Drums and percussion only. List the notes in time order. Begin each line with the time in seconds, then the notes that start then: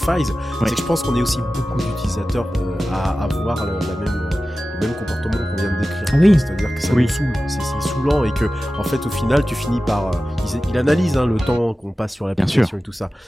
0.03 kick, closed hi-hat
0.28 kick, closed hi-hat
0.54 closed hi-hat
0.78 snare, closed hi-hat
1.04 closed hi-hat
1.29 kick, closed hi-hat
1.54 closed hi-hat
1.79 snare, closed hi-hat
2.04 kick, closed hi-hat
2.29 kick, closed hi-hat
2.55 kick, closed hi-hat
2.80 snare, closed hi-hat
2.93 snare
3.05 kick, closed hi-hat
3.30 kick, closed hi-hat
3.56 closed hi-hat
3.81 snare, closed hi-hat
4.06 kick, closed hi-hat
4.31 kick, closed hi-hat
4.57 closed hi-hat
4.82 snare, closed hi-hat
5.08 closed hi-hat
5.33 kick, closed hi-hat
5.58 closed hi-hat
5.83 snare, closed hi-hat
6.08 kick, closed hi-hat
6.34 kick, closed hi-hat
6.59 kick, closed hi-hat
6.84 snare, closed hi-hat
7.10 kick, closed hi-hat
7.35 kick, closed hi-hat
7.60 closed hi-hat
7.85 snare, closed hi-hat
8.11 kick, closed hi-hat
8.36 kick, closed hi-hat
8.62 closed hi-hat
8.86 snare, closed hi-hat
9.12 closed hi-hat
9.37 kick, closed hi-hat
9.62 closed hi-hat
9.87 snare, closed hi-hat
10.13 kick, closed hi-hat
10.38 kick, closed hi-hat
10.64 kick, closed hi-hat
10.88 snare, closed hi-hat
11.14 kick, closed hi-hat
11.39 kick, crash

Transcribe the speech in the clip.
Files, Ouais. c'est que je pense qu'on est aussi beaucoup d'utilisateurs euh, à avoir la, la même euh, le même comportement qu'on vient de décrire. Ah oui. C'est-à-dire que ça Oui. nous saoule, c'est c'est saoulant et que en fait au final tu finis par euh, il, il analyse hein, le temps qu'on passe sur l'application et tout ça.